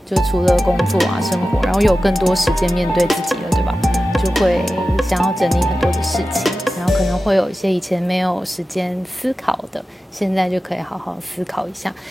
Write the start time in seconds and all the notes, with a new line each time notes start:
0.16 G1 A3 A#3 G4 A5, closed hi-hat
0.37 G2
0.48 G1 G5, closed hi-hat
0.59 G5, closed hi-hat
0.79 G2 A5, cross-stick
0.90 closed hi-hat
1.00 snare, closed hi-hat
1.21 A#5
1.32 closed hi-hat
1.43 A#5
1.53 G1
1.63 cross-stick
1.74 closed hi-hat
1.81 D#1 F3 G3 D#4, closed hi-hat
1.85 A5, closed hi-hat
2.05 G5
2.16 closed hi-hat
2.26 A5, closed hi-hat
2.47 D#1 A#5, cross-stick
2.58 closed hi-hat
2.68 closed hi-hat
2.89 A5
3.00 closed hi-hat
3.10 G5, snare, closed hi-hat
3.17 closed hi-hat
3.24 closed hi-hat
3.31 cross-stick
3.52 A#1 A#3 D4 A5, closed hi-hat
3.73 A#2
3.83 A#1 G5, closed hi-hat
3.94 G5, closed hi-hat
4.04 A#2
4.15 A#1 A5, cross-stick
4.25 closed hi-hat
4.36 snare, closed hi-hat
4.57 F2 A#5
4.68 closed hi-hat
4.78 A#5
4.88 A#1
4.99 cross-stick
5.09 closed hi-hat
5.16 C3 G3 D#4 A5, closed hi-hat
5.23 closed hi-hat
5.40 G5
5.51 C2, closed hi-hat
5.61 A5, closed hi-hat
5.83 D#2 G5, cross-stick
5.93 closed hi-hat
6.04 closed hi-hat
6.14 F5
6.35 C3 F5, closed hi-hat
6.46 D#5, snare, closed hi-hat
6.53 closed hi-hat
6.60 closed hi-hat
6.67 cross-stick, open hi-hat
6.88 G1 A#2 G3 A3 D5, crash